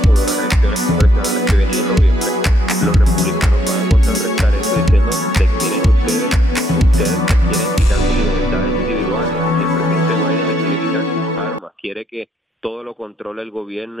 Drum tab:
CC |----------------|----------------|----------------|----------------|
HH |-oo---o---o---o-|--o---o--oo---o-|-oo---o---o---o-|--o---o--oo---o-|
CP |----x-------x---|----x-x-----x---|----x-------x---|----x-x-----x---|
CG |-------o--------|-------o-oo-----|-------o--------|-------o-oo--o--|
BD |o---o---o---o---|o---o---o---o---|o---o---o---o---|o---o---o---o---|

CC |x---------------|----------------|
HH |----------------|----------------|
CP |----------------|----------------|
CG |----------------|----------------|
BD |o---------------|----------------|